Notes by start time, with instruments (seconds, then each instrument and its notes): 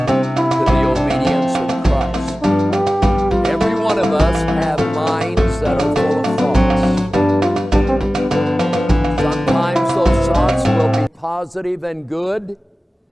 0.08 nylon-string guitar C3 G3 D4 E4, trombone C4, pandeiro, tamborim, maracas, surdo
0.24 pandeiro, maracas
0.37 trombone E4, pandeiro, tamborim, maracas
0.52 pandeiro, tamborim, maracas
0.67 nylon-string guitar C3 G3 D4 E4, pandeiro, tamborim, maracas, surdo
0.83 pandeiro, maracas
0.95 nylon-string guitar C3, trombone D4, pandeiro, maracas
1.09 nylon-string guitar A3 C4 E4, trombone C4, pandeiro, tamborim, maracas
1.25 nylon-string guitar F3, pandeiro, tamborim, maracas, surdo
1.42 pandeiro, maracas
1.55 pandeiro, tamborim, maracas
1.68 nylon-string guitar A3 C4 E4, pandeiro, tamborim, maracas
1.84 nylon-string guitar C3 F3, pandeiro, maracas, surdo
2.01 pandeiro, tamborim, maracas
2.14 nylon-string guitar A3 C4 E4, pandeiro, tamborim, maracas
2.28 pandeiro, maracas
2.42 nylon-string guitar G2 F3 G3 B3 D4, trombone D4, pandeiro, tamborim, maracas, surdo
2.59 pandeiro, maracas
2.72 trombone G4, pandeiro, tamborim, maracas
2.86 pandeiro, tamborim, maracas
3.01 nylon-string guitar D3 F3 G3 B3 D4, pandeiro, tamborim, maracas, surdo
3.18 pandeiro, maracas
3.31 nylon-string guitar G3, trombone F4, pandeiro, surdo
3.45 trombone E4, pandeiro, tamborim, maracas
3.60 nylon-string guitar A2 G3 A3 C4 E4, pandeiro, tamborim, maracas, surdo
3.76 pandeiro, maracas
3.90 pandeiro, tamborim, maracas
4.02 nylon-string guitar G3 C4 E4, pandeiro, tamborim, maracas
4.19 nylon-string guitar E3, pandeiro, maracas, surdo
4.35 pandeiro, tamborim, maracas
4.47 nylon-string guitar G3 C4 E4, pandeiro, tamborim
4.62 pandeiro, maracas
4.78 nylon-string guitar A2 F3 A3 C4 F4, pandeiro, tamborim, maracas, surdo
4.93 pandeiro, maracas
5.07 pandeiro, tamborim, maracas
5.21 pandeiro, tamborim, maracas
5.37 nylon-string guitar A2 F3 A3 C4 F4, pandeiro, tamborim, maracas, surdo
5.53 pandeiro, maracas
5.65 nylon-string guitar F3 A3 C4 F4, trombone C4, pandeiro
5.80 trombone D4, pandeiro, tamborim, maracas
5.96 nylon-string guitar A2 F#3 A3 C4 D4, trombone C4, pandeiro, tamborim, maracas, surdo
6.11 pandeiro, maracas
6.24 nylon-string guitar F#3 C4 D4, trombone A3, pandeiro, tamborim, maracas
6.38 nylon-string guitar F#3 C4 D4, trombone B3, pandeiro, tamborim, maracas
6.55 nylon-string guitar A2 F#3, trombone C4, pandeiro, maracas, surdo
6.70 pandeiro, tamborim, maracas
6.83 nylon-string guitar F#3 C4 D4, pandeiro, tamborim
6.97 pandeiro, maracas
7.13 nylon-string guitar G2 F3 G3 B3 D4, trombone D4, pandeiro, tamborim, maracas, surdo
7.29 pandeiro, maracas
7.42 trombone F4, pandeiro, tamborim, maracas
7.56 pandeiro, tamborim, maracas
7.72 nylon-string guitar D3 F3 G3 B3 D4, trombone D4, pandeiro, tamborim, maracas, surdo
7.87 trombone C4, pandeiro, maracas
8.00 nylon-string guitar G3, trombone B3, pandeiro, surdo
8.15 nylon-string guitar F3 B3 D4, pandeiro, tamborim, maracas
8.31 nylon-string guitar G2 D3 F3 B3 D4, pandeiro, tamborim, maracas, surdo
8.46 pandeiro, maracas
8.60 nylon-string guitar F3, pandeiro, tamborim, maracas
8.73 nylon-string guitar F3 B3 D4, pandeiro, tamborim, maracas
8.89 nylon-string guitar D3 E3, pandeiro, maracas, surdo
9.05 pandeiro, tamborim, maracas
9.17 nylon-string guitar D3 F3 B3 D4, pandeiro, tamborim, maracas
9.32 pandeiro, maracas
9.46 nylon-string guitar C3 G3 B3 E4, trombone C4, pandeiro, tamborim, maracas, surdo
9.63 pandeiro, maracas
9.76 trombone E4, pandeiro, tamborim, maracas
9.90 pandeiro, tamborim, maracas
10.05 nylon-string guitar G2 C3 G3 B3 E4, pandeiro, tamborim, maracas, surdo
10.21 pandeiro, maracas
10.35 nylon-string guitar B2, trombone D4, pandeiro, maracas, surdo
10.49 trombone C4, pandeiro, tamborim, maracas
10.64 nylon-string guitar A2 G3 C4 E4, pandeiro, tamborim, maracas, surdo
10.80 pandeiro, maracas
10.94 pandeiro, tamborim, maracas